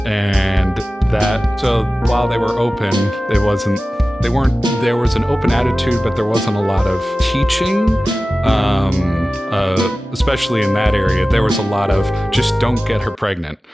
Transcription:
Already playing: upright piano G#3 D#4 A#4 C5 G5, tonewheel organ G#3 C4 G5
0.33 muted trumpet G4, kick, closed hi-hat
0.57 kick
0.77 muted fingered electric bass stroke, closed hi-hat
1.02 fingered electric bass A#1, kick
1.20 fingered electric bass G#1, muted trumpet G4, snare, closed hi-hat
1.44 kick
1.63 fingered electric bass B1, closed hi-hat
2.02 fingered electric bass A#1, upright piano A#3 F4 A5, tonewheel organ A#3 C4 D4, kick
2.06 muted trumpet A#4, upright piano C5 D5, closed hi-hat
2.48 closed hi-hat
2.73 muted fingered electric bass stroke
2.91 muted trumpet C5, snare, closed hi-hat
3.34 kick, closed hi-hat
3.76 muted trumpet D5, closed hi-hat
4.00 kick
4.20 fingered electric bass A#1, closed hi-hat
4.44 fingered electric bass A#2, kick, closed hi-hat
4.63 muted trumpet A#4, snare, closed hi-hat
4.88 muted trumpet A4
5.05 fingered electric bass F#1, kick, closed hi-hat
5.45 upright piano F3 C4 G4, tonewheel organ F3 E4 G4 A4, kick
5.49 fingered electric bass F1, upright piano A4 E5, muted trumpet B4, closed hi-hat
5.74 muted trumpet C5
5.91 closed hi-hat
6.15 closed hi-hat
6.34 muted trumpet G4, snare, closed hi-hat
6.60 muted trumpet A4
6.77 muted trumpet C5, kick, open hi-hat
7.19 kick, closed hi-hat
7.43 kick
7.64 muted fingered electric bass stroke, closed hi-hat
7.88 fingered electric bass G1, kick, closed hi-hat
8.05 muted trumpet E5, snare, closed hi-hat
8.30 fingered electric bass F1
8.45 fingered electric bass C2, upright piano C3 C4 E4, tonewheel organ C3 C4 D4, kick, closed hi-hat
8.51 upright piano G4 D5
8.92 muted trumpet D5, closed hi-hat
9.33 closed hi-hat
9.59 muted fingered electric bass stroke
9.76 muted trumpet B4, snare, closed hi-hat
10.20 muted trumpet C5, kick, open hi-hat
10.43 closed hi-hat
10.62 closed hi-hat
10.86 kick
11.06 fingered electric bass C2, closed hi-hat
11.30 fingered electric bass C3, kick
11.49 muted trumpet G4, snare, closed hi-hat
11.88 fingered electric bass G#1, upright piano G#3 D#4 G4, tonewheel organ G#3 C4 G4, kick
11.92 upright piano A#4 C5, closed hi-hat
12.16 closed hi-hat
12.35 fingered electric bass G#1, muted trumpet A#4, closed hi-hat
12.72 muted trumpet B4, closed hi-hat
12.79 muted trumpet C5
13.01 closed hi-hat

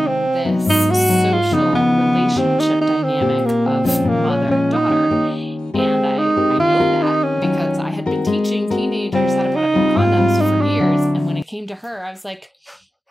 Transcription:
Already playing: nylon-string guitar C3 D#3 G#3 C4
0.07 tenor saxophone C4
0.45 nylon-string guitar F#3 B3 D#4
0.66 nylon-string guitar G#2, tenor saxophone D#4
0.90 tenor saxophone F#4
1.09 nylon-string guitar F#3 B3 D#4
1.33 tenor saxophone F4
1.51 nylon-string guitar C#3 F3 B3 D#4, tenor saxophone D#4
1.72 nylon-string guitar F3 B3 D#4, tenor saxophone B3
2.36 nylon-string guitar D#3 A#3 C4 G4, tenor saxophone C4
2.60 tenor saxophone D#4
2.81 tenor saxophone D#4
3.04 tenor saxophone C4
3.20 nylon-string guitar A#2 A#3 C4 G4
3.45 tenor saxophone A#3
3.66 tenor saxophone C4
3.84 nylon-string guitar F3 G#3 C#4, tenor saxophone C4
4.05 nylon-string guitar A#2, tenor saxophone A#3
4.30 tenor saxophone C#4
4.47 nylon-string guitar F3 G#3 C#4, tenor saxophone C#4
4.73 tenor saxophone D#4
4.89 nylon-string guitar D#3 A#3 C#4 G4
5.10 nylon-string guitar A#3 C#4 G4
5.74 nylon-string guitar G#3 C4 G4 A#4
5.78 tenor saxophone C4
6.18 tenor saxophone D#4
6.36 nylon-string guitar C4 G4 A#4
6.58 nylon-string guitar D#3, tenor saxophone F4
6.79 nylon-string guitar C4 G4 A#4
7.03 tenor saxophone D#4
7.23 tenor saxophone C#4
7.42 nylon-string guitar D#3 F#3 C#4 F4
8.06 nylon-string guitar C4 F#4 A#4
8.27 nylon-string guitar G#3
8.70 nylon-string guitar C4 F#4 A#4
9.12 nylon-string guitar C#3 G3 C4 F4, tenor saxophone C4
9.56 tenor saxophone D#4
9.75 nylon-string guitar G3 C4 F4
9.96 nylon-string guitar G#2, tenor saxophone F4
10.17 nylon-string guitar G3 C4 F4
10.41 tenor saxophone D#4
10.61 tenor saxophone D4
10.80 nylon-string guitar D3 F#3 C4 E4

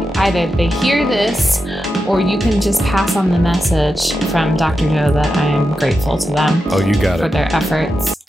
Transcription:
Already playing: wobble bass E1
0.14 wobble bass A1, kick, closed hi-hat
0.25 wobble bass F#1, tine electric piano A3 C#4 E4 G#4, closed hi-hat
0.53 tine electric piano A3 C#4 E4 G#4, kick
0.71 wobble bass F#1, tine electric piano A3 C#4 E4 G#4, closed hi-hat
0.82 wobble bass F#1, snare, closed hi-hat
0.99 wobble bass F#1, tine electric piano A3 C#4 E4 G#4
1.28 closed hi-hat
1.38 wobble bass F#1, kick, closed hi-hat
1.56 cross-stick
1.84 tine electric piano A3 C#4 E4 G#4, cross-stick, closed hi-hat
1.95 snare, closed hi-hat
2.12 wobble bass F#1, tine electric piano A3 C#4 E4 G#4
2.23 wobble bass F#1
2.41 wobble bass C#2, kick, closed hi-hat
2.51 wobble bass A1, closed hi-hat
2.69 wobble bass F#1
2.80 tine electric piano A3 C#4 E4 G#4, kick, snare
2.97 tine electric piano A3 C#4 E4 G#4, closed hi-hat
3.08 snare, closed hi-hat
3.26 wobble bass F#1
3.36 tine electric piano A3 C#4 E4 B4, kick
3.54 closed hi-hat
3.65 wobble bass F#1, kick, closed hi-hat
3.93 wobble bass E1
4.11 tine electric piano A3 C#4 E4 G#4, cross-stick, closed hi-hat
4.21 wobble bass E1, snare, closed hi-hat
4.39 tine electric piano A3 C#4 E4 A4
4.67 wobble bass A1, kick
4.78 wobble bass F#1, tine electric piano A3 C#4 E4 G#4, closed hi-hat
5.06 tine electric piano A3 C#4 E4 G#4, kick
5.24 wobble bass F#1, tine electric piano A3 C#4 E4 G#4, cross-stick, closed hi-hat
5.34 wobble bass F#1, snare, closed hi-hat
5.52 wobble bass F#1, tine electric piano A3 C#4 E4 G#4
5.80 closed hi-hat
5.91 wobble bass F#1, kick, closed hi-hat
6.09 cross-stick
6.37 tine electric piano A3 C#4 E4 G#4, cross-stick, closed hi-hat
6.40 cross-stick
6.42 cross-stick
6.45 cross-stick
6.48 cross-stick, snare, closed hi-hat
6.52 cross-stick
6.57 cross-stick
6.61 cross-stick
6.65 wobble bass F#1, tine electric piano A3 C#4 E4 G#4
6.76 wobble bass F#1
6.93 wobble bass C#2, kick, closed hi-hat
7.04 closed hi-hat
7.32 wobble bass E1, tine electric piano A3 C#4 E4 G#4, kick, snare
7.50 tine electric piano A3 C#4 E4 F#4, closed hi-hat
7.61 snare, closed hi-hat
7.78 wobble bass F#1, tine electric piano A3 C#4 E4 F#4
7.89 tine electric piano A3 C#4 E4 G#4, kick
8.07 tine electric piano A3 C#4 E4 G#4, closed hi-hat

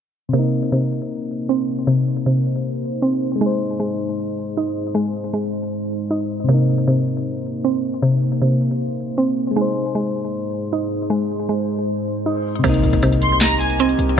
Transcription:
0.29 synth keys C3
0.33 synth pluck C3, ambient pad C3 A#3 D#4 C5, synth keys A#3
0.39 synth keys D#4
0.72 synth pluck C3
1.49 synth pluck C4
1.87 synth pluck C3
2.26 synth pluck C3
3.02 synth pluck C4
3.36 synth keys G#3
3.41 ambient pad G#2 G#3, synth pluck G#3, synth keys D#4
3.46 synth keys C5
3.80 synth pluck G#3
4.57 synth pluck D#4
4.95 synth pluck G#3
5.33 synth pluck G#3
6.11 synth pluck D#4
6.44 synth keys C3
6.49 synth pluck C3, ambient pad C3 A#3, synth keys A#3
6.54 synth keys D#4
6.87 synth pluck C3
7.64 synth pluck C4
8.02 synth pluck C3
8.41 synth pluck C3
9.18 synth pluck C4
9.51 synth keys G#3
9.56 ambient pad G#2 G#3 D#4 C5, synth pluck G#3, synth keys D#4
9.61 synth keys C5
9.95 synth pluck G#3
10.73 synth pluck D#4
11.10 synth pluck G#3
11.49 synth pluck G#3
12.26 synth pluck D#4
12.59 synth keys C3
12.64 808-style bass C2, synth pluck C3, synth keys A#3, ambient pad C4 G4 A#4 D#5, closed hi-hat, crash, impact
12.69 synth keys D#4
12.74 closed hi-hat
12.83 808-style bass C2, closed hi-hat
12.93 808-style bass C2, closed hi-hat
13.02 synth pluck C3, closed hi-hat
13.12 closed hi-hat
13.22 violin section C6, closed hi-hat
13.41 violin section A#5, snare, clap, closed hi-hat
13.51 closed hi-hat
13.60 violin section G#5, closed hi-hat
13.70 closed hi-hat
13.79 synth pluck C4, closed hi-hat
13.89 closed hi-hat
13.99 808-style bass C2, closed hi-hat

